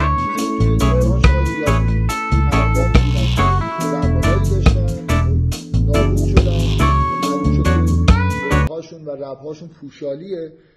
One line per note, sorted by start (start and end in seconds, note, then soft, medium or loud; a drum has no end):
0.00 0.13 D2 medium
0.00 0.33 A3 medium
0.00 0.34 D4 medium
0.00 0.35 E4 medium
0.00 0.36 B4 medium
0.00 1.20 C#5 loud
0.17 0.25 E2 medium
0.17 0.25 B2 medium
0.17 closed hi-hat soft
0.35 3.75 A3 medium
0.35 3.76 C#4 medium
0.35 3.77 E4 medium
0.35 closed hi-hat medium
0.35 cabasa medium
0.41 3.78 A4 medium
0.60 0.79 A1 medium
0.60 0.68 A2 medium
0.60 0.69 E3 medium
0.60 closed hi-hat medium
0.79 1.21 B1 medium
0.79 0.90 A3 medium
0.79 0.90 C#4 medium
0.79 0.91 E4 medium
0.79 0.90 G#4 medium
0.79 0.91 G#4 loud
0.79 0.91 C#5 medium
0.79 closed hi-hat medium
0.79 cabasa medium
1.01 1.11 A2 medium
1.01 1.11 E3 medium
1.01 closed hi-hat soft
1.01 cabasa medium
1.23 1.44 C#2 medium
1.23 2.08 B4 medium
1.23 kick loud
1.23 cross-stick loud
1.23 closed hi-hat medium
1.45 1.54 A2 medium
1.45 1.54 E3 medium
1.45 closed hi-hat medium
1.45 cabasa medium
1.66 2.06 A1 medium
1.66 1.75 A3 medium
1.66 1.75 C#4 medium
1.66 1.76 E4 medium
1.66 1.76 G#4 medium
1.66 1.77 G#4 medium
1.66 1.77 C#5 loud
1.66 closed hi-hat medium
1.66 cabasa medium
1.88 1.97 A2 medium
1.88 1.97 E3 medium
1.88 muted clean electric guitar stroke soft
1.88 closed hi-hat soft
2.09 2.51 A4 medium
2.09 closed hi-hat medium
2.09 cabasa medium
2.31 2.51 C#2 medium
2.31 2.40 A2 medium
2.31 2.40 E3 medium
2.31 closed hi-hat medium
2.52 2.92 A1 medium
2.52 2.61 A3 medium
2.52 2.61 C#4 medium
2.52 2.62 E4 medium
2.52 2.61 G#4 medium
2.52 2.62 G#4 loud
2.52 3.40 A4 medium
2.52 2.63 C#5 medium
2.52 closed hi-hat medium
2.52 cabasa soft
2.74 2.83 C#4 medium
2.74 2.83 G#4 medium
2.74 cabasa medium
2.94 3.34 B1 medium
2.94 kick loud
2.94 cross-stick loud
2.94 closed hi-hat loud
2.94 long guiro medium
3.17 3.25 A2 medium
3.17 3.25 E3 medium
3.17 closed hi-hat medium
3.17 cabasa soft
3.36 3.58 F#1 medium
3.36 3.47 A3 medium
3.36 3.47 C#4 medium
3.36 3.47 E4 medium
3.36 3.61 F#4 medium
3.36 3.48 G#4 loud
3.36 3.47 G#4 medium
3.36 3.48 C#5 loud
3.36 open hi-hat medium
3.36 cabasa medium
3.60 3.68 A2 medium
3.60 3.68 E3 medium
3.60 4.42 E4 medium
3.78 5.89 E3 medium
3.78 5.90 B3 medium
3.78 5.91 D4 medium
3.78 closed hi-hat medium
3.78 cabasa medium
3.84 5.92 A4 medium
4.02 4.22 E1 medium
4.02 4.11 E2 medium
4.02 4.11 B2 medium
4.02 closed hi-hat soft
4.23 4.63 F#1 medium
4.23 4.33 A3 medium
4.23 4.33 D4 medium
4.23 4.33 E4 medium
4.23 4.33 A4 medium
4.23 4.34 D5 loud
4.23 closed hi-hat medium
4.23 cabasa medium
4.44 4.54 E2 medium
4.44 4.54 B2 medium
4.44 closed hi-hat soft
4.44 cabasa medium
4.66 4.86 G#1 medium
4.66 kick loud
4.66 cross-stick loud
4.66 closed hi-hat loud
4.88 4.97 E2 medium
4.88 4.97 B2 medium
4.88 closed hi-hat medium
4.88 cabasa soft
5.09 5.48 E1 loud
5.09 5.18 A3 medium
5.09 5.18 D4 medium
5.09 5.19 E4 medium
5.09 5.18 E4 medium
5.09 5.19 A4 medium
5.09 5.19 D5 medium
5.09 closed hi-hat medium
5.09 cabasa medium
5.30 5.39 E2 medium
5.30 5.39 B2 medium
5.52 closed hi-hat medium
5.52 cabasa medium
5.74 5.93 A1 loud
5.74 5.82 E2 medium
5.74 5.82 B2 medium
5.74 closed hi-hat medium
5.94 6.34 F#1 medium
5.94 7.22 E3 medium
5.94 6.03 A3 medium
5.94 7.23 B3 medium
5.94 6.03 D4 medium
5.94 7.23 D4 medium
5.94 6.03 E4 medium
5.94 6.04 E4 medium
5.94 6.02 F#4 medium
5.94 6.05 A4 medium
5.94 6.05 D5 medium
5.94 closed hi-hat medium
5.94 cabasa medium
6.03 7.27 G#4 medium
6.15 6.24 D4 medium
6.15 6.25 E4 medium
6.15 cabasa medium
6.37 6.76 G#1 medium
6.37 kick loud
6.37 cross-stick loud
6.37 closed hi-hat loud
6.37 long guiro medium
6.58 6.67 E2 medium
6.58 6.67 B2 medium
6.58 closed hi-hat medium
6.58 cabasa medium
6.79 7.00 C#2 medium
6.79 6.88 A3 medium
6.79 6.88 D4 medium
6.79 6.90 E4 loud
6.79 6.89 E4 medium
6.79 6.90 A4 loud
6.79 8.05 C#5 loud
6.79 6.90 D5 loud
6.79 open hi-hat medium
6.79 cabasa medium
7.01 7.10 E2 medium
7.01 7.10 B2 medium
7.20 8.67 F#3 medium
7.20 8.67 C#4 medium
7.20 8.67 D4 medium
7.20 closed hi-hat loud
7.20 cabasa medium
7.26 8.67 A4 medium
7.44 7.53 D2 medium
7.44 7.64 D2 medium
7.44 7.53 A2 medium
7.44 closed hi-hat soft
7.65 8.05 E2 medium
7.65 7.74 C#4 medium
7.65 7.74 D4 medium
7.65 7.75 D4 medium
7.65 7.74 F#4 medium
7.65 7.75 F#4 medium
7.65 7.76 C#5 medium
7.65 closed hi-hat medium
7.65 cabasa medium
7.87 7.96 D2 medium
7.87 7.96 A2 medium
7.87 closed hi-hat soft
7.87 cabasa medium
8.08 8.29 F#2 loud
8.08 8.67 B4 loud
8.08 kick loud
8.08 cross-stick loud
8.08 closed hi-hat medium
8.30 8.39 D2 medium
8.30 8.39 A2 medium
8.30 closed hi-hat medium
8.30 cabasa soft
8.50 8.67 D2 medium
8.50 8.60 C#4 medium
8.50 8.60 D4 medium
8.50 8.61 D4 loud
8.50 8.60 F#4 medium
8.50 8.61 F#4 medium
8.50 8.61 C#5 medium
8.50 closed hi-hat medium
8.50 cabasa medium